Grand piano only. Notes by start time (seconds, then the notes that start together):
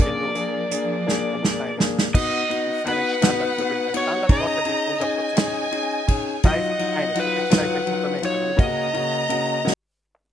0.00 A#3 D4 G#4
0.35 A#3 D4 G#4
0.71 A#3 D4 G#4
1.07 A#3 D4 G#4
1.42 A#3 D4 G#4
1.78 A#3 D4 G#4
2.14 B3 D#4 F#4
2.49 B3 D#4 F#4
2.86 B3 D#4 F#4
3.22 B3 D#4 F#4
3.57 B3 D#4 F#4
3.93 B3 D#4 F#4
4.29 C#4 D#4 G#4
4.65 C#4 D#4 G#4
5.01 C#4 D#4 G#4
5.37 C#4 D#4 G#4
5.72 C#4 D#4 G#4
6.07 C#4 D#4 G#4
6.44 F#3 D#4 F4
6.78 F#3 D#4 F4
7.14 F#3 D#4 F4
7.50 F#3 D#4 F4
7.86 F#3 D#4 F4
8.22 F#3 D#4 F4
8.57 C#3 A#3 C#4 F#4
8.94 C#3 A#3 C#4 F#4
9.29 C#3 A#3 C#4 F#4
9.65 C#3 A#3 C#4 F#4